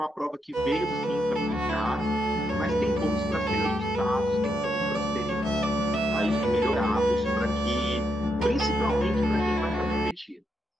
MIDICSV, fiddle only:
0, 0, Header, 1, 2, 480
1, 0, Start_track
1, 0, Key_signature, 2, "major"
1, 0, Tempo, 326975
1, 812, Time_signature, 6, 3, 24, 8
1, 14839, End_track
2, 0, Start_track
2, 0, Title_t, "Fiddle"
2, 0, Program_c, 0, 110
2, 790, Note_on_c, 0, 71, 84
2, 1065, Note_on_c, 0, 69, 76
2, 1087, Note_off_c, 0, 71, 0
2, 1520, Note_on_c, 0, 71, 85
2, 1542, Note_off_c, 0, 69, 0
2, 1993, Note_on_c, 0, 69, 75
2, 2015, Note_off_c, 0, 71, 0
2, 2178, Note_off_c, 0, 69, 0
2, 2189, Note_on_c, 0, 64, 57
2, 2239, Note_on_c, 0, 66, 91
2, 2261, Note_off_c, 0, 64, 0
2, 2487, Note_on_c, 0, 64, 76
2, 2509, Note_off_c, 0, 66, 0
2, 2718, Note_on_c, 0, 66, 68
2, 2740, Note_off_c, 0, 64, 0
2, 2926, Note_off_c, 0, 66, 0
2, 2935, Note_on_c, 0, 69, 83
2, 3664, Note_on_c, 0, 73, 82
2, 3686, Note_off_c, 0, 69, 0
2, 3950, Note_on_c, 0, 71, 93
2, 3972, Note_off_c, 0, 73, 0
2, 4371, Note_off_c, 0, 71, 0
2, 4380, Note_on_c, 0, 74, 88
2, 4877, Note_on_c, 0, 73, 81
2, 4899, Note_off_c, 0, 74, 0
2, 5095, Note_on_c, 0, 69, 94
2, 5117, Note_off_c, 0, 73, 0
2, 5363, Note_on_c, 0, 67, 82
2, 5385, Note_off_c, 0, 69, 0
2, 5583, Note_off_c, 0, 67, 0
2, 5592, Note_on_c, 0, 69, 76
2, 5803, Note_on_c, 0, 71, 86
2, 5825, Note_off_c, 0, 69, 0
2, 6517, Note_on_c, 0, 74, 88
2, 6539, Note_off_c, 0, 71, 0
2, 6804, Note_on_c, 0, 73, 98
2, 6826, Note_off_c, 0, 74, 0
2, 7266, Note_on_c, 0, 74, 89
2, 7288, Note_off_c, 0, 73, 0
2, 7765, Note_on_c, 0, 73, 76
2, 7787, Note_off_c, 0, 74, 0
2, 7977, Note_off_c, 0, 73, 0
2, 7986, Note_on_c, 0, 76, 93
2, 8265, Note_on_c, 0, 74, 89
2, 8287, Note_off_c, 0, 76, 0
2, 8717, Note_on_c, 0, 76, 95
2, 8739, Note_off_c, 0, 74, 0
2, 9220, Note_off_c, 0, 76, 0
2, 9247, Note_on_c, 0, 74, 84
2, 9441, Note_on_c, 0, 71, 97
2, 9463, Note_off_c, 0, 74, 0
2, 9721, Note_on_c, 0, 69, 84
2, 9743, Note_off_c, 0, 71, 0
2, 9887, Note_on_c, 0, 71, 77
2, 9909, Note_off_c, 0, 69, 0
2, 10024, Note_on_c, 0, 69, 86
2, 10046, Note_off_c, 0, 71, 0
2, 10168, Note_off_c, 0, 69, 0
2, 10177, Note_on_c, 0, 71, 96
2, 10637, Note_off_c, 0, 71, 0
2, 10649, Note_on_c, 0, 73, 76
2, 10885, Note_on_c, 0, 74, 94
2, 10907, Note_off_c, 0, 73, 0
2, 12106, Note_off_c, 0, 74, 0
2, 12354, Note_on_c, 0, 71, 96
2, 12471, Note_off_c, 0, 71, 0
2, 12613, Note_on_c, 0, 69, 87
2, 13059, Note_on_c, 0, 71, 78
2, 13081, Note_off_c, 0, 69, 0
2, 13233, Note_on_c, 0, 73, 65
2, 13255, Note_off_c, 0, 71, 0
2, 13414, Note_on_c, 0, 71, 67
2, 13436, Note_off_c, 0, 73, 0
2, 13551, Note_on_c, 0, 69, 68
2, 13573, Note_off_c, 0, 71, 0
2, 13796, Note_on_c, 0, 66, 81
2, 13818, Note_off_c, 0, 69, 0
2, 14053, Note_on_c, 0, 64, 73
2, 14075, Note_off_c, 0, 66, 0
2, 14297, Note_on_c, 0, 66, 76
2, 14319, Note_off_c, 0, 64, 0
2, 14531, Note_on_c, 0, 69, 87
2, 14553, Note_off_c, 0, 66, 0
2, 14839, Note_off_c, 0, 69, 0
2, 14839, End_track
0, 0, End_of_file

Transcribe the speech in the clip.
uma prova que veio sim para ficar, mas tem pontos para serem ajustados, tem pontos para serem aí melhorados, para que, principalmente para quem vai para competir,